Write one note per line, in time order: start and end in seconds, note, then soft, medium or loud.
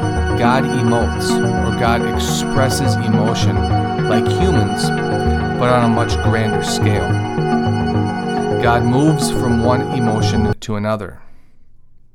0.00 0.09 G#2 medium
0.00 10.53 D#3 medium
0.00 10.53 F#3 medium
0.00 10.53 A#3 medium
0.00 10.53 F#4 medium
0.00 2.86 A#4 medium
0.00 10.53 F#5 medium
0.16 0.26 D#2 medium
0.30 0.40 G#2 medium
0.45 0.51 A#3 medium
0.59 0.65 D#3 medium
0.87 0.94 G#2 medium
1.01 1.11 D#2 medium
1.15 1.25 G#2 medium
1.30 1.36 A#3 medium
1.43 1.50 A#2 medium
1.57 1.64 D#2 medium
1.86 1.90 D#2 medium
2.00 2.10 D#3 medium
2.14 2.24 D#2 medium
2.28 2.35 D#3 medium
2.42 2.49 A#3 medium
2.57 2.63 G#2 medium
2.71 2.81 D#2 medium
2.83 2.95 G#2 medium
2.83 10.53 G#4 medium
3.13 3.20 D#3 medium
3.28 3.34 A#3 medium
3.42 3.48 G#2 medium
3.56 3.66 D#2 medium
3.70 3.80 G#2 medium
3.98 4.05 D#3 medium
4.13 4.19 A#3 medium
4.27 4.33 G#2 medium
4.41 4.51 D#2 medium
4.55 4.65 G#2 medium
4.83 4.90 D#3 medium
4.97 5.04 A#3 medium
5.12 5.18 G#2 medium
5.26 5.36 D#2 medium
5.40 5.50 G#2 medium
5.68 5.75 D#3 medium
5.82 5.89 A#3 medium
5.96 6.03 G#2 medium
6.11 6.20 D#2 medium
6.25 6.35 G#2 medium
6.53 6.60 D#3 medium
6.67 6.74 A#3 medium
6.82 6.88 G#2 medium
6.96 7.05 D#2 medium
7.10 7.20 G#2 medium
7.38 7.44 D#3 medium
7.52 7.59 A#3 medium
7.66 7.73 G#2 medium
7.80 7.90 D#2 medium
7.94 8.04 G#2 medium
8.23 8.29 D#3 medium
8.37 8.44 A#3 medium
8.51 8.58 G#2 medium
8.65 8.75 D#2 medium
8.79 8.89 G#2 medium
9.08 9.14 D#3 medium
9.22 9.28 A#3 medium
9.36 9.43 G#2 medium
9.50 9.60 D#2 medium
9.64 9.74 G#2 medium
9.93 9.99 D#3 medium
10.07 10.13 A#3 medium
10.21 10.28 G#2 medium
10.35 10.45 D#2 medium
10.49 10.53 G#2 medium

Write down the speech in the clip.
God emotes or God expresses emotion like humans, but on a much grander scale. God moves from one emotion to another.